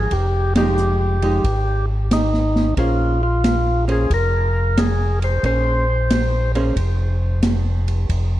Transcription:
0.00 0.14 G#4 medium
0.11 1.40 F1 medium
0.11 0.54 G4 medium
0.11 kick soft
0.11 ride soft
0.56 1.19 F3 medium
0.56 1.19 G#3 medium
0.56 1.19 D#4 medium
0.56 1.86 G4 medium
0.56 1.19 G4 medium
0.56 snare medium
0.56 ride medium
0.78 hi-hat pedal medium
1.22 1.42 F3 medium
1.22 1.43 G#3 medium
1.22 1.43 D#4 medium
1.22 1.43 G4 medium
1.22 ride soft
1.44 2.73 G#1 medium
1.44 kick soft
1.44 ride medium
2.11 2.74 D#4 medium
2.11 snare medium
2.11 hi-hat pedal medium
2.11 ride medium
2.34 snare soft
2.56 snare soft
2.77 4.06 A#1 medium
2.77 3.18 A#3 medium
2.77 3.18 C#4 medium
2.77 3.22 F4 medium
2.77 3.18 G#4 medium
2.77 3.18 C5 medium
2.77 kick soft
2.77 ride medium
3.23 3.85 F4 loud
3.44 snare medium
3.44 hi-hat pedal medium
3.44 ride medium
3.88 4.08 A#3 medium
3.88 4.08 C#4 medium
3.88 4.08 G#4 medium
3.88 4.08 C5 medium
3.88 ride soft
3.92 4.13 G#4 medium
4.10 5.39 F1 medium
4.10 4.81 A#4 loud
4.10 kick soft
4.10 ride medium
4.77 5.19 G#4 medium
4.77 snare medium
4.77 hi-hat pedal soft
4.77 ride medium
5.22 5.45 C5 loud
5.22 ride soft
5.43 6.72 A#1 medium
5.43 5.84 A#3 soft
5.43 5.84 C#4 soft
5.43 5.85 G#4 soft
5.43 6.52 C5 medium
5.43 5.85 C5 medium
5.43 kick soft
5.43 ride soft
6.10 snare medium
6.10 hi-hat pedal medium
6.10 ride medium
6.55 6.75 A#3 medium
6.55 6.75 C#4 medium
6.55 6.75 G#4 medium
6.55 6.75 C5 medium
6.55 ride soft
6.76 8.05 F1 medium
6.76 kick soft
6.76 ride medium
7.43 snare medium
7.43 hi-hat pedal medium
7.43 ride medium
7.88 ride soft
8.09 8.40 F1 medium
8.09 kick soft
8.09 ride medium

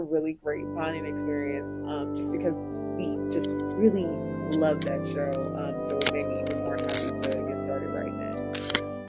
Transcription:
0.44 5.68 G1 soft
0.44 3.95 G3 soft
0.44 3.95 D4 soft
0.44 1.77 B4 soft
1.82 2.27 A4 soft
2.27 2.72 B3 soft
2.27 3.14 G4 soft
2.70 3.16 A3 soft
3.14 3.58 G3 soft
3.14 3.99 B4 medium
3.57 4.01 B3 soft
3.98 5.68 E3 soft
3.98 4.43 A3 soft
3.98 8.30 C4 soft
3.98 4.83 C5 medium
4.42 5.71 G3 soft
4.84 5.28 D5 medium
5.27 7.46 D#5 medium
5.71 8.89 G1 soft
5.71 9.08 G3 soft
5.71 6.17 B3 soft
6.15 6.61 C4 soft
6.59 7.04 B3 soft
7.02 7.46 A3 soft
7.46 7.91 G3 soft
7.46 8.34 E5 medium
7.90 8.35 A3 soft
8.34 8.93 B3 soft
8.34 9.03 B3 soft
8.34 9.08 D5 medium

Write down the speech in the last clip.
really great bonding experience. Um, just because we just really love that show. Um, so it made me even more happy to get started writing it.